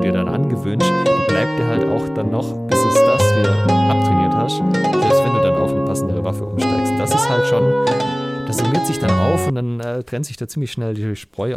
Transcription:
Already playing: nylon-string guitar F#2 F#3 A#3 F4, twelve-string acoustic guitar C#5
0.27 nylon-string guitar C#3
0.78 nylon-string guitar F#3 A#3 F4, twelve-string acoustic guitar C5
1.06 twelve-string acoustic guitar C#5
1.27 nylon-string guitar D#3, twelve-string acoustic guitar A#4
1.75 nylon-string guitar C#4 D#4 G4
2.23 nylon-string guitar A#2
2.71 nylon-string guitar C#4 D#4 G4, twelve-string acoustic guitar C5
2.95 twelve-string acoustic guitar C#5
3.18 nylon-string guitar G#2, twelve-string acoustic guitar C5
3.44 twelve-string acoustic guitar A#4
3.64 nylon-string guitar F#3 G#3 C4
3.69 twelve-string acoustic guitar G#4
4.13 nylon-string guitar D#3
4.60 nylon-string guitar F#3 G#3 C4
4.74 twelve-string acoustic guitar A#4
4.84 twelve-string acoustic guitar G#4
4.93 twelve-string acoustic guitar F#4
5.02 twelve-string acoustic guitar G#4
5.07 nylon-string guitar C#3, twelve-string acoustic guitar C#5
5.57 nylon-string guitar G#3 C#4 F4
6.08 nylon-string guitar G#2
6.57 nylon-string guitar C4 C#4 F4
6.61 twelve-string acoustic guitar G#4
7.08 nylon-string guitar C#3, twelve-string acoustic guitar B4
7.58 nylon-string guitar G#3
7.87 twelve-string acoustic guitar A4
7.91 twelve-string acoustic guitar G#4
8.00 twelve-string acoustic guitar A4
8.06 nylon-string guitar B3
8.54 nylon-string guitar E4, twelve-string acoustic guitar G#4
8.64 twelve-string acoustic guitar A4
8.74 twelve-string acoustic guitar G#4
9.02 nylon-string guitar F#2
9.08 twelve-string acoustic guitar F#4

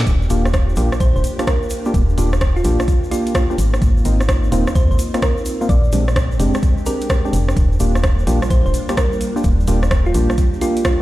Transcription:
Already playing: string machine D4 G4
0.06 fm bass D#1, string machine A#3 F4, kick, closed hi-hat, shaker
0.22 shaker
0.30 fm bass D#1, synth stab A#3 D4 F4 G4, open hi-hat, shaker
0.45 cross-stick, shaker
0.53 kick, cross-stick, closed hi-hat, shaker
0.69 shaker
0.76 fm bass A#1, synth stab A#3 D4 F4 G4, open hi-hat, shaker
0.92 cross-stick, shaker
1.00 fm bass A#1, synth pluck C5, kick, closed hi-hat, shaker
1.16 fm bass D#1, synth pluck C5, shaker
1.24 open hi-hat, shaker
1.39 synth stab A#3 D4 F4 G4, cross-stick, closed hi-hat, shaker
1.47 synth pluck A#4, kick, cross-stick, closed hi-hat, shaker
1.63 shaker
1.70 open hi-hat, shaker
1.85 synth stab A#3 D4 F4 G4, shaker
1.94 fm bass D#1, kick, closed hi-hat, shaker
2.09 shaker
2.18 fm bass D#1, synth stab A#3 D4 F4 G4, open hi-hat, shaker
2.33 cross-stick, shaker
2.41 kick, cross-stick, closed hi-hat, shaker
2.56 synth pluck F4, shaker
2.64 fm bass A#1, synth stab A#3 D4 F4 G4, open hi-hat, shaker
2.80 cross-stick, shaker
2.88 kick, closed hi-hat, shaker
3.04 shaker
3.11 synth stab A#3 D4 F4 G4, synth pluck F4, open hi-hat, shaker
3.27 closed hi-hat, shaker
3.35 synth pluck F4, kick, cross-stick, closed hi-hat, shaker
3.50 synth stab A#3 D4 F4 G4, shaker
3.58 fm bass G#1, string machine C4 D#4, open hi-hat, shaker
3.74 cross-stick, shaker
3.82 fm bass G#1, kick, closed hi-hat, shaker
3.97 shaker
4.05 fm bass G#1, synth stab A#3 C4 D#4 F4, open hi-hat, shaker
4.20 cross-stick, shaker
4.29 kick, cross-stick, closed hi-hat, shaker
4.43 shaker
4.52 fm bass D#1, synth stab A#3 C4 D#4 F4, open hi-hat, shaker
4.67 cross-stick, shaker
4.75 fm bass D#2, synth pluck C5, kick, closed hi-hat, shaker
4.91 fm bass G#1, synth pluck C5, shaker
4.99 open hi-hat, shaker
5.14 synth stab A#3 C4 D#4 F4, cross-stick, closed hi-hat, shaker
5.22 synth pluck A#4, kick, cross-stick, closed hi-hat, shaker
5.37 shaker
5.45 open hi-hat, shaker
5.61 synth stab A#3 C4 D#4 F4, shaker
5.69 fm bass A#1, string machine G#3 D4 G4, synth pluck D5, kick, closed hi-hat, shaker
5.84 shaker
5.92 fm bass A#1, synth stab G#3 C4 D4 G4, open hi-hat, shaker
6.08 cross-stick, shaker
6.16 kick, cross-stick, closed hi-hat, shaker
6.32 shaker
6.39 fm bass F1, synth stab G#3 C4 D4 G4, open hi-hat, shaker
6.54 cross-stick, closed hi-hat, shaker
6.63 kick, closed hi-hat, shaker
6.78 shaker
6.86 synth stab G#3 C4 D4 G4, synth pluck A#4, open hi-hat, shaker
7.01 closed hi-hat, shaker
7.10 kick, cross-stick, closed hi-hat, shaker
7.25 synth stab G#3 C4 D4 G4, shaker
7.33 fm bass F1, open hi-hat, shaker
7.49 cross-stick, shaker
7.57 fm bass D#1, string machine G3 A#3 F4, kick, closed hi-hat, shaker
7.72 shaker
7.80 fm bass D#1, synth stab A#3 D4 F4 G4, open hi-hat, shaker
7.95 cross-stick, shaker
8.03 kick, cross-stick, closed hi-hat, shaker
8.19 shaker
8.27 fm bass A#1, synth stab A#3 D4 F4 G4, open hi-hat, shaker
8.42 cross-stick, shaker
8.50 fm bass A#1, synth pluck C5, kick, closed hi-hat, shaker
8.66 fm bass D#1, synth pluck C5, shaker
8.74 open hi-hat, shaker
8.89 synth stab A#3 D4 F4 G4, cross-stick, closed hi-hat, shaker
8.97 synth pluck A#4, kick, cross-stick, closed hi-hat, shaker
9.13 shaker
9.21 open hi-hat, shaker
9.36 synth stab A#3 D4 F4 G4, shaker
9.44 fm bass D#1, string machine G4, kick, closed hi-hat, shaker
9.60 shaker
9.67 fm bass D#1, synth stab A#3 D4 F4 G4, open hi-hat, shaker
9.83 cross-stick, shaker
9.91 kick, cross-stick, closed hi-hat, shaker
10.06 synth pluck F4, shaker
10.14 fm bass A#1, synth stab A#3 D4 F4 G4, open hi-hat, shaker
10.30 cross-stick, shaker
10.38 kick, closed hi-hat, shaker
10.54 shaker
10.61 synth stab A#3 D4 F4 G4, synth pluck F4, open hi-hat, shaker
10.77 closed hi-hat, shaker
10.84 synth pluck F4, kick, cross-stick, closed hi-hat, shaker

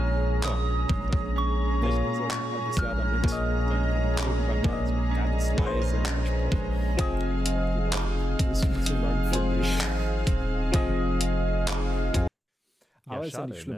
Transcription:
Already playing: 808-style bass A#1, fm electric piano A#2 A#3 G#4 C#5, clean electric guitar A#2 G#3 F4, analog synth pad C#4 G#4 A#5, synth bell F6
0.42 clean electric guitar C#4, synth bell D#6, clap
0.89 808-style bass A#1, clean electric guitar G#3, kick
1.13 808-style bass A#1, kick
1.36 clean electric guitar C#4, synth bell C#6
1.81 fm electric piano A#2 A#3 G#4 C#5, clean electric guitar F4
2.30 clean electric guitar C#4, synth bell C#6, clap
2.77 808-style bass A#1, clean electric guitar G#3, synth bell F6, kick
3.22 808-style bass A#1, fm electric piano A#2 A#3 G#4 C#5, clean electric guitar A#2 F4, kick
3.32 fm electric piano D#5
3.71 clean electric guitar G#3
4.17 clean electric guitar C#4, clap
4.62 808-style bass A#1, fm electric piano A#2 A#3 G#4 D5, clean electric guitar G#3, kick
4.73 fm electric piano D#5
5.11 clean electric guitar C#4
5.56 808-style bass A#1, fm electric piano A#2 A#3 G#4 B4, clean electric guitar D#4, kick
5.66 fm electric piano C5
5.82 clean electric guitar F4
6.05 clean electric guitar C#4, clap
6.52 808-style bass A#1, clean electric guitar G#3, kick
6.97 fm electric piano F3 C4 G#4 D#5, clean electric guitar F3 G#4, analog synth pad G#4 F5, kick, closed hi-hat
7.45 clean electric guitar C4, closed hi-hat
7.92 clean electric guitar D#4, clap, closed hi-hat
8.39 808-style bass F1, clean electric guitar C4, kick, closed hi-hat
8.63 808-style bass F1, kick
8.86 clean electric guitar D#4, closed hi-hat
9.31 fm electric piano F3 C4 G#4 C5, clean electric guitar G#4, closed hi-hat
9.80 808-style bass G#1, clean electric guitar D#4, clap, closed hi-hat
10.27 808-style bass D#1, clean electric guitar C4, kick, closed hi-hat
10.72 808-style bass F1, fm electric piano F3 C4 G#4 D#5, clean electric guitar F3 G#4, kick, closed hi-hat
11.21 clean electric guitar C4, closed hi-hat
11.67 clean electric guitar D#4, clap, closed hi-hat
12.13 808-style bass F2, fm electric piano F3 C4 G4 F5 G#5, clean electric guitar C4, kick, closed hi-hat
12.22 fm electric piano G#4

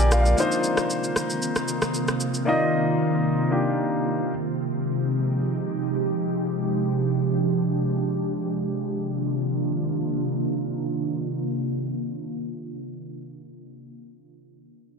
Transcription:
Already playing: sub bass A#1, ambient pad D3 F3 G#3 C4 F4, grand piano G#3 A#3 D4 F4 G4 A4 G#5
0.00 grand piano A#4 D5
0.12 grand piano D5 F5, cross-stick, shaker
0.21 grand piano F5
0.26 grand piano A#4 D5, shaker
0.36 ambient pad C3 D#3 A#3 C4 F4, grand piano A#3 D4 D#4 F4 C5, shaker
0.52 shaker
0.64 shaker
0.77 cross-stick, shaker
0.90 shaker
1.04 shaker
1.16 cross-stick, shaker
1.30 shaker
1.42 shaker
1.56 cross-stick, shaker
1.68 shaker
1.82 cross-stick, shaker
1.94 shaker
2.08 cross-stick, shaker
2.20 shaker
2.34 shaker
2.45 grand piano A#3 D#4 F4 D5 D#5
3.50 grand piano A#3 D4 D#4 F4 G4
4.29 ambient pad F3 G#3 D#4 G4
6.38 ambient pad D4
8.73 ambient pad C3 D#3 A#3 D4 F4

